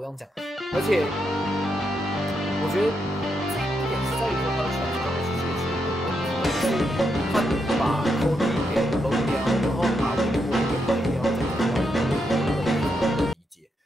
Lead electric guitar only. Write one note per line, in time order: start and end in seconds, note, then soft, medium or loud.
0.38 0.54 D4 soft
0.38 0.58 D5 medium
0.58 0.74 F4 medium
0.58 0.76 F5 medium
0.76 0.99 G4 medium
0.76 1.01 G5 medium
1.04 1.07 A4 medium
1.04 1.07 A5 medium
1.12 1.44 A#4 medium
1.12 1.46 A#5 medium
1.48 1.63 A#4 medium
1.48 1.64 A#5 medium
1.64 1.80 G4 medium
1.64 1.80 G5 medium
1.81 2.13 G4 medium
1.81 2.18 G5 medium
2.16 2.33 D4 medium
2.16 2.34 D5 medium
2.36 2.85 D4 soft
2.36 2.85 D5 medium
3.23 3.39 D4 medium
3.23 3.42 D5 medium
3.42 3.57 F4 medium
3.42 3.60 F5 medium
3.60 3.84 G4 medium
3.60 3.85 G5 medium
3.85 4.10 A4 medium
3.85 4.10 A5 loud
4.12 4.28 A#4 medium
4.12 4.31 A#5 loud
4.28 4.45 A4 medium
4.28 4.46 A5 medium
4.47 4.64 G4 medium
4.47 4.67 G5 medium
4.67 4.91 F4 medium
4.67 4.95 F5 medium
4.95 5.02 G4 medium
4.95 5.03 G5 medium
5.05 6.06 A4 medium
5.05 6.08 A5 loud
6.11 6.43 C4 soft
6.11 6.46 C5 medium
6.47 6.70 D4 medium
6.47 6.72 D5 medium
6.72 6.96 D#4 medium
6.72 6.99 D#5 medium
6.99 7.14 F4 medium
6.99 7.16 F5 medium
7.20 7.67 G4 medium
7.20 7.72 G5 medium
7.71 8.20 D4 medium
7.71 8.19 D5 medium
11.76 12.11 D#4 medium
11.76 12.13 D#5 medium
12.11 12.38 F4 medium
12.11 12.35 F5 medium
12.35 12.65 G5 medium
12.40 12.64 G4 medium
12.63 12.82 A4 medium
12.63 12.81 A5 loud
12.81 13.33 A#4 medium
12.81 13.33 A#5 medium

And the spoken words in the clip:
这样讲，而且我觉得这一点是在于说他的选择上面其实也是有一点问题啊，就是他 把 Cody 给扔掉，然后把威利波利给卖掉。我讲是他把威利波利给卖掉，我是真的不能理解。